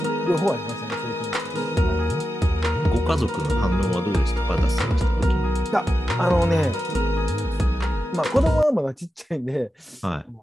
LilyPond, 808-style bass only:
\new Staff \with { instrumentName = "808-style bass" } { \clef bass \time 4/4 \key aes \dorian \tempo 4 = 139 r1 | ees,8. ees16 r8 ees,8. ees16 ees,4 r8 | bes,,8. bes,16 r8 bes,,4 bes,,8 bes,16 d,16 bes,,8 | b,,4 r8 b,,8 b,8 fis,4 r8 |
aes,,8. aes,16. aes,,16. ces,8. ges,,16 r8. ces,16 aes,8 | }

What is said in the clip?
両方ありましたね、そういう気持ちがね。はい。いご家族の反応はどうでした？か？脱サラした時に。や、あのね、まあ子供はまだちっちゃいんで、はい。